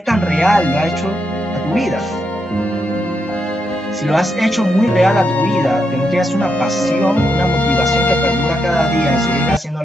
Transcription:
0.10 grand piano F2, cello F3, violin G#4 F5
0.52 cello G#3, grand piano C4
0.92 violin F4 G#4, grand piano F5
1.32 grand piano C4
1.71 violin G4 A#4, grand piano F5
2.11 grand piano C4, violin F4
2.51 grand piano G#2, cello G3, violin C5
2.90 cello F3, grand piano C4
3.29 cello G#3, violin G#4, grand piano F5
3.67 grand piano C4, violin G#4
4.08 cello G3, violin D#5, grand piano F5
4.48 cello F3, grand piano C4
4.86 grand piano A#2, cello D#3, violin C#5 A#5
5.26 cello C#3, grand piano C#4
5.65 cello F3, violin C#5, grand piano F5
6.03 grand piano C#4
6.40 cello G3, violin C5 D#5, grand piano F5
6.80 cello F3, grand piano C#4
7.17 grand piano C#2, cello F3, violin A#4 F5
7.56 grand piano A#3
7.93 grand piano F5
8.32 grand piano A#3
8.71 cello G3, violin G#4 F5, grand piano F5
9.09 cello F3, grand piano A#3
9.48 grand piano C2, cello E3, violin G4 G5

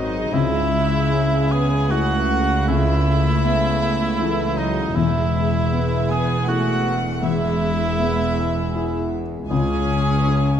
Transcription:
Already playing: double bass section G#1, grand piano G#2 C4, harp G#2 F#3 D#4 F#4, cello section D#3, viola section F#3 D#4 F#4, oboe D#4, cor anglais D#4, violin section C5 D#5
0.12 viola section C4 G#4, violin section D#5
0.32 double bass section C#2, grand piano C#2, harp C#3, cello section C#3, viola section G#3, cor anglais E4, violin section E5
0.73 harp C#4
1.12 grand piano C#4, harp G#4
1.51 viola section B3, cor anglais G#4, violin section G#5
1.90 viola section A3, grand piano E4 G#4, cor anglais F#4, violin section F#5
2.67 grand piano C#2, harp C#3, viola section A3, cor anglais E4, violin section E5
3.06 harp B3
3.44 grand piano B3, harp A4
4.20 grand piano E3 A4, harp B4
4.58 viola section F#3, cor anglais D#4, violin section D#5
4.95 double bass section E1, grand piano E2, cello section E2, harp E3, viola section G#3, cor anglais E4, violin section E5
5.35 harp E4
5.72 grand piano B3, harp B4
6.10 viola section B3, cor anglais G#4, violin section G#5, harp G#5
6.47 viola section A3, grand piano E4 G#4, cor anglais F#4, violin section F#5
6.86 harp G#4
7.22 grand piano E2, harp E3, viola section G#3, cor anglais E4, violin section E5
7.62 harp E4
7.99 grand piano B3, harp B4
8.37 harp G#5
8.75 grand piano E4 G#4
9.13 harp G#4
9.49 cello section C#2, double bass section C#2, grand piano C#2, harp C#3, viola section C#4, cor anglais G#4, violin section G#5
9.88 harp C#4
10.28 grand piano C#4, harp G#4

